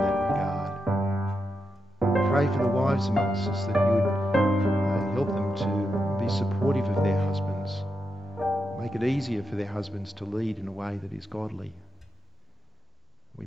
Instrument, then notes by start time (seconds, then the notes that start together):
grand piano
Already playing: G3 A#3 D4 G4
0.29 D3
0.87 G2
2.02 G2 B3 F4
2.15 C5
2.30 G3
2.59 G2 D5
2.88 G3
3.16 G2 F5
3.46 G3
3.75 G2 D5
4.05 G3
4.34 G2 C4 D#4 C5
4.65 G3
4.96 G2
5.27 G3
5.60 G2
5.93 G3
6.27 G2
6.62 G3
6.96 G2 D3 A#4
8.37 A#4 D5 G5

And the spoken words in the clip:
that regard. We pray for the wives amongst us that you would uh, help them to be supportive of their husbands, make it easier for their husbands to lead in a way that is godly. We